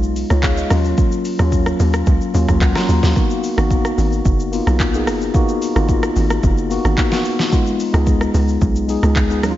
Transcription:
Already playing: B1 G#3 B3 D#4 F4
0.03 shaker
0.16 open hi-hat, shaker
0.30 C#2 F4 C#5, cross-stick, shaker
0.43 G#4 F5, kick, clap, shaker
0.57 D#5, shaker
0.70 D#2 F#3 A#3 C#4 F4, cross-stick, open hi-hat, shaker
0.85 shaker
0.98 kick, shaker
1.12 shaker
1.25 open hi-hat, shaker
1.38 D#2 F#3 A#3 C#4 F4, cross-stick, shaker
1.52 kick, shaker
1.66 cross-stick, shaker
1.80 D#2, open hi-hat, shaker
1.93 cross-stick, shaker
2.06 C#2, kick, shaker
2.21 shaker
2.33 D#2 F#3 A#3 C#4 F4, open hi-hat, shaker
2.48 D#2, kick, cross-stick, shaker
2.61 C#2 F#5, kick, clap, shaker
2.75 F#3 A#3 C#4 F4 A#5, cross-stick, snare, shaker
2.89 D#2, open hi-hat, shaker
3.03 D#2, snare, shaker
3.15 A#3 B3 D#4 F#4, kick, shaker
3.30 shaker
3.44 open hi-hat, shaker
3.57 G#1 A#3 B3 D#4 F#4, cross-stick, shaker
3.71 kick, shaker
3.85 cross-stick, shaker
3.98 G#1, open hi-hat, shaker
4.12 shaker
4.25 F#1, kick, shaker
4.40 shaker
4.52 A#3 B3 D#4 F4, open hi-hat, shaker
4.67 B1, cross-stick, shaker
4.80 kick, clap, shaker
4.93 A#3 B3 D#4 G#4, shaker
5.07 F#1, cross-stick, open hi-hat, shaker
5.22 shaker
5.34 A#3 B3 D#4 F#4, kick, shaker
5.49 shaker
5.62 open hi-hat, shaker
5.75 G#1 A#3 B3 D#4 F4, cross-stick, shaker
5.89 kick, shaker
6.03 cross-stick, shaker
6.16 G#1, open hi-hat, shaker
6.30 cross-stick, shaker
6.43 F#1, kick, shaker
6.58 shaker
6.70 A#3 B3 D#4 F#4, open hi-hat, shaker
6.85 G#1, cross-stick, shaker
6.98 kick, clap, shaker
7.11 A#3 B3 D#4 F#4, snare, shaker
7.25 open hi-hat, shaker
7.39 snare, shaker
7.51 G#3 B3 D#4 F4, kick, shaker
7.67 shaker
7.80 open hi-hat, shaker
7.92 C#2 G#3 B3 D#4 G#4, cross-stick, shaker
8.07 kick, shaker
8.21 cross-stick, shaker
8.34 C#2, open hi-hat, shaker
8.48 shaker
8.61 B1, kick, shaker
8.76 shaker
8.88 G#3 B3 D#4 G#4, open hi-hat, shaker
9.03 C#2, cross-stick, shaker
9.16 kick, clap, shaker
9.29 G#3 B3 D#4 G#4, shaker
9.42 D#2 F#3 A#3 C#4 D#4, cross-stick, open hi-hat, shaker
9.51 F4

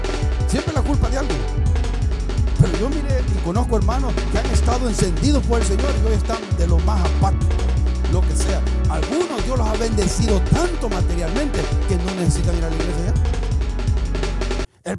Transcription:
Already playing: E1
0.04 D4 G4 A4 B4 F#5, snare, open hi-hat
0.09 snare, open hi-hat
0.14 snare, open hi-hat
0.22 kick, open hi-hat
0.32 snare
0.40 kick, open hi-hat
0.50 snare
0.58 snare, open hi-hat
0.68 D4 G4 A4 B4 F#5, snare
0.76 F#1 D4 G4 A4 B4 F#5, kick, open hi-hat
0.86 snare
0.94 D4 G4 A4 B4 F#5, kick, open hi-hat
1.03 snare
1.12 open hi-hat
1.22 snare
1.30 snare, open hi-hat
1.39 snare
1.48 E3 A3 B3 C#4 G#4, open hi-hat
1.57 G1, kick
1.66 F#1, kick, open hi-hat
1.75 snare
1.84 F#1, snare, open hi-hat
1.94 snare
2.02 kick, open hi-hat
2.11 E3 A3 B3 C#4 G#4, snare
2.20 E3 A3 B3 C#4 G#4, open hi-hat
2.29 snare
2.38 F#1 E3 A3 B3 C#4 G#4, kick, open hi-hat
2.47 snare
2.56 open hi-hat
2.65 snare
2.74 snare, open hi-hat
2.92 E3 A3 B3 C#4 G#4, snare, open hi-hat
3.10 kick, open hi-hat
3.19 snare
3.28 kick, open hi-hat
3.37 snare
3.46 open hi-hat
3.55 E3 A3 B3 C#4 G#4, kick, open hi-hat
3.64 G#1 E3 A3 B3 C#4 G#4
3.73 open hi-hat
3.82 E3 A3 B3 C#4 G#4, kick, open hi-hat
3.91 snare
3.99 open hi-hat
4.09 snare
4.17 snare, open hi-hat
4.27 snare
4.35 E3 A3 B3 C#4 G#4, snare, open hi-hat
4.45 A1, snare, open hi-hat
4.53 C#2, snare, open hi-hat
4.63 snare
4.71 F#1, snare, open hi-hat
4.89 E1, snare, open hi-hat
4.99 snare, open hi-hat
5.08 F#1 E3 A3 B3 C#4 G#4
5.17 snare, open hi-hat
5.25 B1 A3 D4 E4 F#4 C#5, kick, open hi-hat
5.35 snare
5.43 open hi-hat
5.53 snare
5.61 snare, open hi-hat
5.79 A3 D4 E4 F#4 C#5, snare, open hi-hat
5.84 snare, open hi-hat
5.89 snare, open hi-hat
5.97 kick, open hi-hat
6.07 snare
6.15 kick, open hi-hat
6.25 snare
6.33 snare, open hi-hat
6.42 A3 D4 E4 F#4 C#5, snare
6.51 C#2 A3 D4 E4 F#4 C#5, kick, open hi-hat
6.61 snare
6.69 A3 D4 E4 F#4 C#5, kick, open hi-hat
6.79 snare
6.87 open hi-hat
6.97 snare
7.05 snare, open hi-hat
7.15 snare
7.23 A3 D4 E4 F#4 C#5, open hi-hat
7.33 D2, kick
7.41 F#1, kick, open hi-hat
7.51 snare
7.59 B1, snare, open hi-hat
7.69 snare
7.77 kick, open hi-hat
7.86 A3 D4 E4 F#4 C#5, snare
7.95 A3 D4 E4 F#4 C#5, open hi-hat
8.04 snare
8.13 B1 A3 D4 E4 F#4 C#5, kick, open hi-hat
8.22 snare
8.31 open hi-hat
8.40 snare
8.49 snare, open hi-hat
8.67 A3 D4 E4 F#4 C#5, snare, open hi-hat
8.85 kick, open hi-hat
8.94 snare
9.03 snare, open hi-hat
9.12 snare, open hi-hat
9.21 snare, open hi-hat
9.30 A3 D4 E4 F#4 C#5, snare
9.38 E1 A3 D4 E4 F#4 C#5, snare, open hi-hat
9.56 D4 G4 A4 B4 F#5, kick, open hi-hat
9.66 snare
9.74 snare, open hi-hat
9.84 snare
9.92 kick, open hi-hat
10.02 snare, open hi-hat
10.10 D4 G4 A4 B4 F#5, snare
10.20 G1, kick, open hi-hat
10.28 B1, snare, open hi-hat
10.46 E1, snare, open hi-hat
10.56 snare, open hi-hat
10.64 snare, open hi-hat
10.74 D4 G4 A4 B4 F#5, snare
10.82 D4 G4 A4 B4 F#5, open hi-hat
10.91 snare, open hi-hat
11.00 E1 D4 G4 A4 B4 F#5, kick, open hi-hat
11.09 snare
11.18 open hi-hat
11.27 snare
11.36 snare, open hi-hat
11.54 D4 G4 A4 B4 F#5, snare, open hi-hat
11.59 snare, open hi-hat
11.63 snare, open hi-hat
11.72 kick, open hi-hat
11.81 snare
11.90 kick, open hi-hat
11.99 snare
12.08 snare, open hi-hat
12.17 D4 G4 A4 B4 F#5, snare
12.26 F#1 D4 G4 A4 B4 F#5, kick, open hi-hat
12.35 snare
12.44 D4 G4 A4 B4 F#5, kick, open hi-hat
12.53 snare
12.62 open hi-hat
12.71 snare
12.80 snare, open hi-hat
12.89 snare
12.97 E3 A3 B3 C#4 G#4, open hi-hat
13.07 G1, kick
13.16 F#1, kick, open hi-hat
13.25 snare
13.34 F#1, snare, open hi-hat
13.43 snare
13.51 kick, open hi-hat
13.61 E3 A3 B3 C#4 G#4, snare
13.69 E3 A3 B3 C#4 G#4, open hi-hat
13.79 snare
13.87 F#1 E3 A3 B3 C#4 G#4, kick, open hi-hat
13.97 snare
14.05 open hi-hat
14.15 snare
14.23 snare, open hi-hat
14.41 E3 A3 B3 C#4 G#4, snare, open hi-hat
14.51 snare, open hi-hat
14.59 snare, open hi-hat

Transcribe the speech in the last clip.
Siempre la culpa de alguien. Pero yo mire y conozco hermanos que han estado encendidos por el Señor y hoy están de los más apáticos, lo que sea. Algunos Dios los ha bendecido tanto materialmente que no necesitan ir a la iglesia ya. El